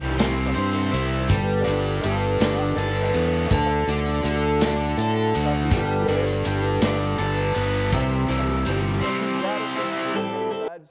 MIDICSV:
0, 0, Header, 1, 5, 480
1, 0, Start_track
1, 0, Key_signature, 1, "major"
1, 0, Tempo, 737101
1, 843, Time_signature, 6, 3, 24, 8
1, 6955, End_track
2, 0, Start_track
2, 0, Title_t, "Twelve-string acoustic guitar"
2, 0, Program_c, 0, 25
2, 0, Note_on_c, 0, 55, 61
2, 0, Note_on_c, 0, 60, 67
2, 0, Note_on_c, 0, 64, 60
2, 0, Note_on_c, 0, 72, 72
2, 111, Note_off_c, 0, 64, 0
2, 111, Note_off_c, 0, 72, 0
2, 113, Note_off_c, 0, 55, 0
2, 118, Note_off_c, 0, 60, 0
2, 119, Note_on_c, 0, 64, 63
2, 119, Note_on_c, 0, 72, 64
2, 121, Note_on_c, 0, 55, 65
2, 125, Note_on_c, 0, 48, 66
2, 126, Note_on_c, 0, 60, 67
2, 127, Note_on_c, 0, 52, 57
2, 350, Note_off_c, 0, 55, 0
2, 354, Note_off_c, 0, 60, 0
2, 358, Note_on_c, 0, 55, 58
2, 361, Note_off_c, 0, 64, 0
2, 361, Note_off_c, 0, 72, 0
2, 362, Note_on_c, 0, 60, 65
2, 364, Note_off_c, 0, 48, 0
2, 365, Note_off_c, 0, 52, 0
2, 372, Note_on_c, 0, 64, 68
2, 373, Note_on_c, 0, 72, 73
2, 590, Note_off_c, 0, 72, 0
2, 592, Note_off_c, 0, 64, 0
2, 598, Note_off_c, 0, 60, 0
2, 598, Note_on_c, 0, 72, 56
2, 599, Note_on_c, 0, 64, 43
2, 601, Note_off_c, 0, 55, 0
2, 606, Note_on_c, 0, 60, 49
2, 613, Note_on_c, 0, 55, 43
2, 838, Note_off_c, 0, 55, 0
2, 841, Note_off_c, 0, 64, 0
2, 841, Note_off_c, 0, 72, 0
2, 845, Note_off_c, 0, 60, 0
2, 846, Note_on_c, 0, 55, 80
2, 848, Note_on_c, 0, 62, 75
2, 850, Note_on_c, 0, 59, 74
2, 857, Note_on_c, 0, 69, 84
2, 1072, Note_off_c, 0, 69, 0
2, 1080, Note_on_c, 0, 69, 57
2, 1084, Note_off_c, 0, 59, 0
2, 1085, Note_off_c, 0, 55, 0
2, 1086, Note_off_c, 0, 62, 0
2, 1092, Note_on_c, 0, 59, 54
2, 1101, Note_on_c, 0, 62, 43
2, 1322, Note_off_c, 0, 69, 0
2, 1323, Note_on_c, 0, 55, 61
2, 1327, Note_off_c, 0, 62, 0
2, 1328, Note_off_c, 0, 59, 0
2, 1335, Note_on_c, 0, 62, 66
2, 1336, Note_on_c, 0, 59, 70
2, 1341, Note_on_c, 0, 69, 73
2, 1563, Note_off_c, 0, 55, 0
2, 1566, Note_off_c, 0, 69, 0
2, 1569, Note_off_c, 0, 62, 0
2, 1570, Note_off_c, 0, 59, 0
2, 1574, Note_on_c, 0, 69, 71
2, 1576, Note_on_c, 0, 59, 69
2, 1582, Note_on_c, 0, 62, 65
2, 1588, Note_on_c, 0, 55, 57
2, 1806, Note_off_c, 0, 55, 0
2, 1809, Note_off_c, 0, 69, 0
2, 1810, Note_off_c, 0, 59, 0
2, 1810, Note_off_c, 0, 62, 0
2, 1813, Note_on_c, 0, 55, 64
2, 1818, Note_on_c, 0, 62, 61
2, 1826, Note_on_c, 0, 59, 73
2, 1830, Note_on_c, 0, 69, 75
2, 2049, Note_off_c, 0, 55, 0
2, 2049, Note_off_c, 0, 69, 0
2, 2051, Note_off_c, 0, 62, 0
2, 2053, Note_off_c, 0, 59, 0
2, 2057, Note_on_c, 0, 69, 55
2, 2061, Note_on_c, 0, 59, 49
2, 2065, Note_on_c, 0, 62, 51
2, 2278, Note_off_c, 0, 62, 0
2, 2279, Note_on_c, 0, 50, 80
2, 2282, Note_off_c, 0, 69, 0
2, 2283, Note_off_c, 0, 59, 0
2, 2285, Note_on_c, 0, 66, 79
2, 2286, Note_on_c, 0, 62, 72
2, 2290, Note_on_c, 0, 69, 92
2, 2518, Note_off_c, 0, 69, 0
2, 2522, Note_off_c, 0, 50, 0
2, 2525, Note_off_c, 0, 62, 0
2, 2525, Note_off_c, 0, 66, 0
2, 2526, Note_on_c, 0, 69, 60
2, 2532, Note_on_c, 0, 66, 59
2, 2541, Note_on_c, 0, 62, 41
2, 2763, Note_off_c, 0, 62, 0
2, 2764, Note_on_c, 0, 50, 68
2, 2765, Note_off_c, 0, 69, 0
2, 2768, Note_off_c, 0, 66, 0
2, 2770, Note_on_c, 0, 62, 62
2, 2779, Note_on_c, 0, 66, 69
2, 2781, Note_on_c, 0, 69, 72
2, 2999, Note_off_c, 0, 69, 0
2, 3004, Note_off_c, 0, 50, 0
2, 3007, Note_off_c, 0, 62, 0
2, 3007, Note_on_c, 0, 69, 65
2, 3008, Note_off_c, 0, 66, 0
2, 3015, Note_on_c, 0, 66, 60
2, 3016, Note_on_c, 0, 62, 61
2, 3021, Note_on_c, 0, 50, 55
2, 3245, Note_off_c, 0, 69, 0
2, 3246, Note_off_c, 0, 50, 0
2, 3250, Note_off_c, 0, 62, 0
2, 3250, Note_off_c, 0, 66, 0
2, 3253, Note_on_c, 0, 50, 72
2, 3260, Note_on_c, 0, 62, 66
2, 3266, Note_on_c, 0, 66, 72
2, 3266, Note_on_c, 0, 69, 76
2, 3478, Note_off_c, 0, 69, 0
2, 3486, Note_on_c, 0, 69, 57
2, 3489, Note_off_c, 0, 50, 0
2, 3489, Note_off_c, 0, 66, 0
2, 3492, Note_off_c, 0, 62, 0
2, 3497, Note_on_c, 0, 66, 50
2, 3501, Note_on_c, 0, 62, 48
2, 3718, Note_off_c, 0, 62, 0
2, 3720, Note_on_c, 0, 55, 77
2, 3724, Note_off_c, 0, 66, 0
2, 3725, Note_off_c, 0, 69, 0
2, 3725, Note_on_c, 0, 62, 75
2, 3727, Note_on_c, 0, 59, 90
2, 3734, Note_on_c, 0, 69, 85
2, 3950, Note_off_c, 0, 69, 0
2, 3958, Note_on_c, 0, 69, 63
2, 3960, Note_off_c, 0, 59, 0
2, 3962, Note_off_c, 0, 55, 0
2, 3965, Note_off_c, 0, 62, 0
2, 3968, Note_on_c, 0, 59, 50
2, 3979, Note_on_c, 0, 62, 48
2, 4201, Note_off_c, 0, 69, 0
2, 4203, Note_off_c, 0, 62, 0
2, 4204, Note_on_c, 0, 55, 59
2, 4206, Note_off_c, 0, 59, 0
2, 4211, Note_on_c, 0, 62, 69
2, 4218, Note_on_c, 0, 59, 69
2, 4218, Note_on_c, 0, 69, 72
2, 4435, Note_off_c, 0, 69, 0
2, 4437, Note_off_c, 0, 59, 0
2, 4440, Note_off_c, 0, 55, 0
2, 4441, Note_off_c, 0, 62, 0
2, 4443, Note_on_c, 0, 69, 78
2, 4444, Note_on_c, 0, 59, 60
2, 4448, Note_on_c, 0, 55, 54
2, 4449, Note_on_c, 0, 62, 68
2, 4674, Note_off_c, 0, 55, 0
2, 4680, Note_off_c, 0, 62, 0
2, 4682, Note_on_c, 0, 55, 66
2, 4683, Note_off_c, 0, 69, 0
2, 4684, Note_off_c, 0, 59, 0
2, 4688, Note_on_c, 0, 62, 67
2, 4693, Note_on_c, 0, 59, 69
2, 4693, Note_on_c, 0, 69, 75
2, 4915, Note_off_c, 0, 69, 0
2, 4922, Note_off_c, 0, 55, 0
2, 4922, Note_on_c, 0, 69, 53
2, 4924, Note_off_c, 0, 59, 0
2, 4926, Note_off_c, 0, 62, 0
2, 4932, Note_on_c, 0, 59, 49
2, 4941, Note_on_c, 0, 62, 41
2, 5159, Note_on_c, 0, 48, 77
2, 5162, Note_off_c, 0, 69, 0
2, 5163, Note_off_c, 0, 59, 0
2, 5165, Note_off_c, 0, 62, 0
2, 5165, Note_on_c, 0, 52, 82
2, 5165, Note_on_c, 0, 64, 91
2, 5166, Note_on_c, 0, 55, 74
2, 5168, Note_on_c, 0, 60, 83
2, 5174, Note_on_c, 0, 72, 83
2, 5391, Note_off_c, 0, 72, 0
2, 5399, Note_on_c, 0, 72, 61
2, 5400, Note_off_c, 0, 64, 0
2, 5401, Note_off_c, 0, 48, 0
2, 5404, Note_off_c, 0, 52, 0
2, 5404, Note_off_c, 0, 55, 0
2, 5405, Note_off_c, 0, 60, 0
2, 5408, Note_on_c, 0, 64, 49
2, 5413, Note_on_c, 0, 60, 53
2, 5414, Note_on_c, 0, 55, 44
2, 5640, Note_off_c, 0, 72, 0
2, 5643, Note_off_c, 0, 55, 0
2, 5645, Note_off_c, 0, 60, 0
2, 5645, Note_off_c, 0, 64, 0
2, 5650, Note_on_c, 0, 55, 62
2, 5653, Note_on_c, 0, 60, 63
2, 5661, Note_on_c, 0, 64, 63
2, 5664, Note_on_c, 0, 72, 66
2, 5883, Note_off_c, 0, 72, 0
2, 5886, Note_off_c, 0, 55, 0
2, 5887, Note_off_c, 0, 60, 0
2, 5891, Note_off_c, 0, 64, 0
2, 5891, Note_on_c, 0, 72, 76
2, 5897, Note_on_c, 0, 55, 66
2, 5898, Note_on_c, 0, 64, 66
2, 5899, Note_on_c, 0, 52, 57
2, 5900, Note_on_c, 0, 60, 63
2, 5903, Note_on_c, 0, 48, 64
2, 6124, Note_off_c, 0, 55, 0
2, 6126, Note_off_c, 0, 72, 0
2, 6130, Note_off_c, 0, 52, 0
2, 6130, Note_off_c, 0, 64, 0
2, 6131, Note_off_c, 0, 60, 0
2, 6131, Note_on_c, 0, 55, 61
2, 6132, Note_off_c, 0, 48, 0
2, 6140, Note_on_c, 0, 60, 72
2, 6141, Note_on_c, 0, 64, 66
2, 6146, Note_on_c, 0, 72, 66
2, 6362, Note_off_c, 0, 72, 0
2, 6366, Note_off_c, 0, 55, 0
2, 6370, Note_off_c, 0, 60, 0
2, 6370, Note_on_c, 0, 72, 56
2, 6371, Note_off_c, 0, 64, 0
2, 6377, Note_on_c, 0, 64, 55
2, 6380, Note_on_c, 0, 60, 48
2, 6384, Note_on_c, 0, 55, 44
2, 6594, Note_off_c, 0, 55, 0
2, 6599, Note_on_c, 0, 45, 86
2, 6601, Note_on_c, 0, 55, 99
2, 6602, Note_off_c, 0, 60, 0
2, 6602, Note_off_c, 0, 64, 0
2, 6605, Note_off_c, 0, 72, 0
2, 6610, Note_on_c, 0, 60, 93
2, 6610, Note_on_c, 0, 64, 97
2, 6613, Note_on_c, 0, 69, 101
2, 6822, Note_off_c, 0, 55, 0
2, 6830, Note_on_c, 0, 55, 64
2, 6832, Note_off_c, 0, 64, 0
2, 6833, Note_off_c, 0, 60, 0
2, 6839, Note_off_c, 0, 45, 0
2, 6840, Note_off_c, 0, 69, 0
2, 6840, Note_on_c, 0, 64, 73
2, 6841, Note_on_c, 0, 60, 68
2, 6848, Note_on_c, 0, 69, 75
2, 6935, Note_off_c, 0, 69, 0
2, 6946, Note_off_c, 0, 64, 0
2, 6953, Note_off_c, 0, 60, 0
2, 6955, Note_off_c, 0, 55, 0
2, 6955, End_track
3, 0, Start_track
3, 0, Title_t, "Overdriven electric guitar"
3, 0, Program_c, 1, 29
3, 0, Note_on_c, 1, 48, 70
3, 0, Note_on_c, 1, 52, 58
3, 604, Note_off_c, 1, 48, 0
3, 843, Note_off_c, 1, 52, 0
3, 1070, Note_on_c, 1, 62, 56
3, 1562, Note_off_c, 1, 62, 0
3, 1801, Note_on_c, 1, 69, 62
3, 3240, Note_off_c, 1, 69, 0
3, 5393, Note_on_c, 1, 52, 57
3, 5864, Note_on_c, 1, 60, 70
3, 6114, Note_on_c, 1, 72, 67
3, 6591, Note_off_c, 1, 60, 0
3, 6596, Note_off_c, 1, 52, 0
3, 6597, Note_off_c, 1, 72, 0
3, 6955, End_track
4, 0, Start_track
4, 0, Title_t, "Fingered electric bass"
4, 0, Program_c, 2, 33
4, 0, Note_on_c, 2, 36, 80
4, 340, Note_off_c, 2, 36, 0
4, 367, Note_on_c, 2, 43, 84
4, 589, Note_off_c, 2, 43, 0
4, 607, Note_on_c, 2, 36, 77
4, 829, Note_off_c, 2, 36, 0
4, 844, Note_on_c, 2, 31, 94
4, 1067, Note_off_c, 2, 31, 0
4, 1089, Note_on_c, 2, 31, 90
4, 1309, Note_off_c, 2, 31, 0
4, 1330, Note_on_c, 2, 31, 78
4, 1550, Note_off_c, 2, 31, 0
4, 1565, Note_on_c, 2, 31, 83
4, 1787, Note_off_c, 2, 31, 0
4, 1800, Note_on_c, 2, 31, 86
4, 2025, Note_off_c, 2, 31, 0
4, 2046, Note_on_c, 2, 40, 81
4, 2268, Note_off_c, 2, 40, 0
4, 2285, Note_on_c, 2, 38, 92
4, 2508, Note_off_c, 2, 38, 0
4, 2524, Note_on_c, 2, 38, 81
4, 2747, Note_off_c, 2, 38, 0
4, 2761, Note_on_c, 2, 38, 89
4, 3217, Note_off_c, 2, 38, 0
4, 3240, Note_on_c, 2, 45, 91
4, 3465, Note_off_c, 2, 45, 0
4, 3488, Note_on_c, 2, 38, 75
4, 3720, Note_on_c, 2, 31, 102
4, 3730, Note_off_c, 2, 38, 0
4, 3945, Note_off_c, 2, 31, 0
4, 3961, Note_on_c, 2, 31, 87
4, 4185, Note_off_c, 2, 31, 0
4, 4208, Note_on_c, 2, 31, 83
4, 4429, Note_off_c, 2, 31, 0
4, 4440, Note_on_c, 2, 31, 83
4, 4665, Note_off_c, 2, 31, 0
4, 4681, Note_on_c, 2, 31, 88
4, 4905, Note_off_c, 2, 31, 0
4, 4923, Note_on_c, 2, 31, 80
4, 5146, Note_off_c, 2, 31, 0
4, 5165, Note_on_c, 2, 36, 98
4, 5387, Note_off_c, 2, 36, 0
4, 5398, Note_on_c, 2, 36, 90
4, 5623, Note_off_c, 2, 36, 0
4, 5642, Note_on_c, 2, 31, 78
4, 5865, Note_off_c, 2, 31, 0
4, 6955, End_track
5, 0, Start_track
5, 0, Title_t, "Drums"
5, 127, Note_on_c, 9, 42, 76
5, 131, Note_on_c, 9, 38, 105
5, 192, Note_off_c, 9, 42, 0
5, 196, Note_off_c, 9, 38, 0
5, 370, Note_on_c, 9, 42, 50
5, 435, Note_off_c, 9, 42, 0
5, 612, Note_on_c, 9, 42, 62
5, 677, Note_off_c, 9, 42, 0
5, 844, Note_on_c, 9, 54, 79
5, 846, Note_on_c, 9, 36, 99
5, 850, Note_on_c, 9, 42, 75
5, 910, Note_off_c, 9, 54, 0
5, 911, Note_off_c, 9, 36, 0
5, 915, Note_off_c, 9, 42, 0
5, 1096, Note_on_c, 9, 42, 54
5, 1161, Note_off_c, 9, 42, 0
5, 1195, Note_on_c, 9, 54, 61
5, 1260, Note_off_c, 9, 54, 0
5, 1319, Note_on_c, 9, 54, 28
5, 1327, Note_on_c, 9, 42, 62
5, 1384, Note_off_c, 9, 54, 0
5, 1392, Note_off_c, 9, 42, 0
5, 1556, Note_on_c, 9, 54, 83
5, 1571, Note_on_c, 9, 42, 76
5, 1575, Note_on_c, 9, 38, 105
5, 1621, Note_off_c, 9, 54, 0
5, 1636, Note_off_c, 9, 42, 0
5, 1640, Note_off_c, 9, 38, 0
5, 1674, Note_on_c, 9, 54, 25
5, 1739, Note_off_c, 9, 54, 0
5, 1809, Note_on_c, 9, 42, 55
5, 1874, Note_off_c, 9, 42, 0
5, 1920, Note_on_c, 9, 54, 66
5, 1985, Note_off_c, 9, 54, 0
5, 2047, Note_on_c, 9, 42, 58
5, 2112, Note_off_c, 9, 42, 0
5, 2155, Note_on_c, 9, 54, 24
5, 2220, Note_off_c, 9, 54, 0
5, 2278, Note_on_c, 9, 54, 80
5, 2286, Note_on_c, 9, 36, 103
5, 2289, Note_on_c, 9, 42, 77
5, 2343, Note_off_c, 9, 54, 0
5, 2351, Note_off_c, 9, 36, 0
5, 2354, Note_off_c, 9, 42, 0
5, 2530, Note_on_c, 9, 42, 57
5, 2595, Note_off_c, 9, 42, 0
5, 2636, Note_on_c, 9, 54, 59
5, 2701, Note_off_c, 9, 54, 0
5, 2758, Note_on_c, 9, 54, 28
5, 2766, Note_on_c, 9, 42, 61
5, 2823, Note_off_c, 9, 54, 0
5, 2831, Note_off_c, 9, 42, 0
5, 2995, Note_on_c, 9, 54, 85
5, 3004, Note_on_c, 9, 42, 80
5, 3008, Note_on_c, 9, 38, 113
5, 3060, Note_off_c, 9, 54, 0
5, 3069, Note_off_c, 9, 42, 0
5, 3073, Note_off_c, 9, 38, 0
5, 3119, Note_on_c, 9, 54, 22
5, 3184, Note_off_c, 9, 54, 0
5, 3249, Note_on_c, 9, 42, 55
5, 3314, Note_off_c, 9, 42, 0
5, 3356, Note_on_c, 9, 54, 63
5, 3421, Note_off_c, 9, 54, 0
5, 3485, Note_on_c, 9, 42, 60
5, 3551, Note_off_c, 9, 42, 0
5, 3594, Note_on_c, 9, 54, 24
5, 3659, Note_off_c, 9, 54, 0
5, 3714, Note_on_c, 9, 54, 84
5, 3722, Note_on_c, 9, 36, 105
5, 3724, Note_on_c, 9, 42, 73
5, 3779, Note_off_c, 9, 54, 0
5, 3787, Note_off_c, 9, 36, 0
5, 3789, Note_off_c, 9, 42, 0
5, 3963, Note_on_c, 9, 42, 57
5, 4028, Note_off_c, 9, 42, 0
5, 4080, Note_on_c, 9, 54, 64
5, 4145, Note_off_c, 9, 54, 0
5, 4200, Note_on_c, 9, 42, 59
5, 4265, Note_off_c, 9, 42, 0
5, 4433, Note_on_c, 9, 54, 85
5, 4440, Note_on_c, 9, 42, 76
5, 4444, Note_on_c, 9, 38, 109
5, 4499, Note_off_c, 9, 54, 0
5, 4506, Note_off_c, 9, 42, 0
5, 4509, Note_off_c, 9, 38, 0
5, 4558, Note_on_c, 9, 54, 25
5, 4624, Note_off_c, 9, 54, 0
5, 4678, Note_on_c, 9, 42, 51
5, 4743, Note_off_c, 9, 42, 0
5, 4798, Note_on_c, 9, 54, 66
5, 4863, Note_off_c, 9, 54, 0
5, 4921, Note_on_c, 9, 42, 57
5, 4986, Note_off_c, 9, 42, 0
5, 5038, Note_on_c, 9, 54, 25
5, 5103, Note_off_c, 9, 54, 0
5, 5149, Note_on_c, 9, 54, 93
5, 5161, Note_on_c, 9, 36, 101
5, 5164, Note_on_c, 9, 42, 75
5, 5214, Note_off_c, 9, 54, 0
5, 5227, Note_off_c, 9, 36, 0
5, 5230, Note_off_c, 9, 42, 0
5, 5400, Note_on_c, 9, 54, 29
5, 5408, Note_on_c, 9, 42, 59
5, 5465, Note_off_c, 9, 54, 0
5, 5473, Note_off_c, 9, 42, 0
5, 5522, Note_on_c, 9, 54, 69
5, 5587, Note_off_c, 9, 54, 0
5, 5642, Note_on_c, 9, 42, 56
5, 5707, Note_off_c, 9, 42, 0
5, 5762, Note_on_c, 9, 54, 30
5, 5827, Note_off_c, 9, 54, 0
5, 6955, End_track
0, 0, End_of_file